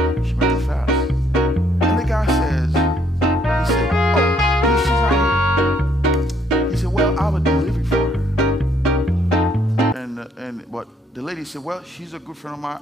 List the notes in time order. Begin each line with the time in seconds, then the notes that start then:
0.17 A#1
0.41 C#4 D#4 F#4 A#4
0.63 C2
0.87 C#4 D#4 F#4 A#4
1.10 C2
1.34 C#4 D#4 F#4 A#4
1.56 F2
1.81 C4 D#4 F4 A4
2.04 C2
2.27 C4 D#4 F4 A4
2.50 D#2
2.74 C4 D#4 F4 A4
2.96 F1
3.21 C4 D#4 F4 A4
3.44 A#1 A#3 D#4
3.68 C#4 F4 G#4 A#4
3.91 F2 F4 G#4
4.15 C#4 F4 G#4 A#4
4.38 C#2 F4 G#4
4.62 C#4 F4 F#4 G#4 A#4
4.85 C#2 F4 A#4
5.09 C#4 F4 G#4 A#4 C#5
5.32 F#1
5.57 C#4 D#4 F#4 A#4
5.79 C#2
6.04 C#4 D#4 F#4 A#4
6.26 A#1
6.51 C#4 D#4 F#4 A#4
6.73 A#1
6.97 C#4 D#4 F#4 A#4
7.20 D#2
7.45 C#4 D#4 G4 A#4
7.67 A#1
7.91 C#4 D#4 G4 A#4
8.14 G1
8.38 C#4 D#4 G4 A#4
8.60 C2
8.85 C#4 D#4 G4 A#4
9.07 F2
9.31 C4 D#4 F4 A4
9.54 A2
9.78 C4 D#4 F4 A4